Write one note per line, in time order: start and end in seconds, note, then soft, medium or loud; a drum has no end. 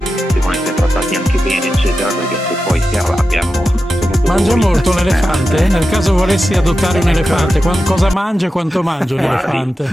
0.00 2.18 C3 medium
0.00 2.18 F3 medium
0.00 2.18 G3 medium
0.00 0.32 G4 loud
0.00 2.19 G4 medium
0.00 riser medium
0.06 0.15 F4 medium
0.06 open hi-hat loud
0.18 0.27 C5 loud
0.18 shaker soft
0.30 1.17 D#4 loud
0.30 0.39 F4 loud
0.30 kick loud
0.30 shaker medium
0.42 0.51 F4 medium
0.42 shaker soft
0.54 0.63 C5 loud
0.54 open hi-hat loud
0.54 shaker soft
0.66 0.75 F4 loud
0.66 shaker soft
0.78 0.87 F4 medium
0.78 kick loud
0.78 shaker medium
0.90 0.99 C5 loud
0.90 shaker soft
1.02 1.11 F4 loud
1.02 open hi-hat loud
1.02 shaker soft
1.08 shaker medium
1.14 1.23 F4 medium
1.14 shaker soft
1.26 2.22 C4 loud
1.26 1.35 C5 loud
1.26 kick loud
1.26 shaker medium
1.38 1.47 F4 loud
1.38 shaker soft
1.50 1.59 F4 medium
1.50 open hi-hat loud
1.62 1.71 C5 loud
1.62 shaker soft
1.74 1.83 F4 loud
1.74 kick loud
1.74 shaker medium
1.86 1.95 F4 medium
1.86 shaker soft
1.98 2.07 C5 loud
1.98 open hi-hat loud
2.10 2.19 F4 loud
2.10 shaker soft
2.22 2.31 F4 medium
2.34 2.43 C5 loud
2.46 2.55 F4 loud
2.58 2.67 F4 medium
2.70 8.13 C3 medium
2.70 8.13 F3 medium
2.70 8.13 G3 medium
2.70 4.04 F4 loud
2.70 6.50 F4 medium
2.70 2.82 F4 medium
2.70 2.82 F5 medium
2.70 kick loud
2.70 crash loud
2.70 sub drop medium
2.70 shaker medium
2.82 2.91 C5 loud
2.82 2.91 C6 medium
2.82 shaker soft
2.94 3.03 F2 medium
2.94 3.05 F4 medium
2.94 3.05 F5 medium
2.94 open hi-hat loud
2.94 shaker soft
3.00 shaker medium
3.06 3.15 F2 medium
3.06 3.17 F4 medium
3.06 3.17 F5 medium
3.06 shaker soft
3.18 3.27 C5 loud
3.18 3.27 C6 medium
3.18 kick loud
3.18 shaker medium
3.30 3.41 F4 medium
3.30 3.41 F5 medium
3.30 shaker soft
3.42 3.50 F2 loud
3.42 3.53 F4 medium
3.42 3.53 F5 medium
3.42 open hi-hat loud
3.54 3.62 D#2 medium
3.54 3.63 C5 loud
3.54 3.63 C6 medium
3.54 shaker soft
3.66 3.77 F4 medium
3.66 3.77 F5 medium
3.66 kick loud
3.66 shaker medium
3.78 3.89 F4 medium
3.78 3.89 F5 medium
3.78 shaker soft
3.90 3.99 F2 medium
3.90 3.99 C5 loud
3.90 3.99 C6 medium
3.90 open hi-hat loud
4.02 4.10 F2 medium
4.02 4.13 F4 medium
4.02 4.13 F5 medium
4.02 shaker soft
4.14 4.25 F4 medium
4.14 5.00 F4 loud
4.14 4.25 F5 medium
4.14 kick loud
4.14 shaker medium
4.26 4.35 C5 loud
4.26 4.35 C6 medium
4.26 shaker soft
4.38 4.47 F2 loud
4.38 4.49 F4 medium
4.38 4.49 F5 medium
4.38 open hi-hat loud
4.38 shaker soft
4.50 4.58 F2 medium
4.50 4.61 F4 medium
4.50 4.61 F5 medium
4.50 shaker soft
4.62 4.71 C5 loud
4.62 4.71 C6 medium
4.62 kick loud
4.62 shaker medium
4.74 4.85 F4 medium
4.74 4.85 F5 medium
4.74 shaker soft
4.86 4.95 C2 medium
4.86 4.97 F4 medium
4.86 4.98 F5 medium
4.86 open hi-hat loud
4.86 shaker soft
4.92 shaker medium
4.98 5.06 C2 medium
4.98 5.07 C5 loud
4.98 5.07 C6 medium
4.98 shaker soft
5.10 6.45 D#4 loud
5.10 5.21 F4 medium
5.10 5.21 F5 medium
5.10 kick loud
5.10 shaker medium
5.22 5.33 F4 medium
5.22 5.33 F5 medium
5.22 shaker soft
5.34 5.43 F2 loud
5.34 5.43 C5 loud
5.34 5.43 C6 medium
5.34 open hi-hat loud
5.46 5.54 F2 medium
5.46 5.57 F4 medium
5.46 5.57 F5 medium
5.46 shaker soft
5.58 5.69 F4 medium
5.58 5.69 F5 medium
5.58 kick loud
5.58 shaker medium
5.70 5.79 C5 loud
5.70 5.79 C6 medium
5.70 shaker soft
5.82 5.91 D#2 loud
5.82 5.93 F4 medium
5.82 5.93 F5 medium
5.82 open hi-hat loud
5.94 6.02 D#2 medium
5.94 6.06 F4 medium
5.94 6.05 F5 medium
5.94 shaker soft
6.06 6.15 C5 loud
6.06 6.15 C6 medium
6.06 kick loud
6.06 shaker medium
6.18 6.29 F4 medium
6.18 6.29 F5 medium
6.18 shaker soft
6.30 6.39 G2 loud
6.30 6.42 F4 medium
6.30 6.41 F5 medium
6.30 open hi-hat loud
6.30 shaker soft
6.42 6.50 G2 medium
6.42 6.51 C5 loud
6.42 6.51 C6 medium
6.42 shaker soft
6.54 8.13 D#4 medium
6.54 6.65 F4 medium
6.54 7.89 G4 loud
6.54 6.65 F5 medium
6.54 kick loud
6.54 shaker medium
6.66 6.77 F4 medium
6.66 6.77 F5 medium
6.66 shaker soft
6.78 6.87 F2 medium
6.78 6.87 C5 loud
6.78 6.87 C6 medium
6.78 open hi-hat loud
6.78 shaker soft
6.84 shaker medium
6.90 6.98 F2 medium
6.90 7.01 F4 medium
6.90 7.01 F5 medium
6.90 shaker soft
7.02 7.13 F4 medium
7.02 7.13 F5 medium
7.02 kick loud
7.02 shaker medium
7.14 7.23 C5 loud
7.14 7.23 C6 medium
7.14 shaker soft
7.26 7.34 F2 medium
7.26 7.37 F4 medium
7.26 7.37 F5 medium
7.26 open hi-hat loud
7.38 7.46 D#2 medium
7.38 7.49 F4 medium
7.38 7.49 F5 medium
7.38 shaker soft
7.50 7.59 C5 loud
7.50 7.59 C6 medium
7.50 kick loud
7.50 shaker medium
7.62 7.73 F4 medium
7.62 7.73 F5 medium
7.62 shaker soft
7.74 7.83 F2 loud
7.74 7.86 F4 medium
7.74 7.86 F5 medium
7.74 open hi-hat loud
7.86 7.95 F2 medium
7.86 7.95 C5 loud
7.86 7.95 C6 medium
7.86 shaker soft
7.98 8.13 D#4 loud
7.98 8.09 F4 medium
7.98 8.09 F5 medium
7.98 kick loud
7.98 shaker medium
8.10 8.13 F4 medium
8.10 8.13 F5 medium
8.10 shaker soft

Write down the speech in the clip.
devono essere trattati anche bene, eccetera, perché se poi si arrabbiano sono dolori. Mangia molto l'elefante? Nel caso volessi adottare un elefante, qua- cosa mangia e quanto mangia un elefante?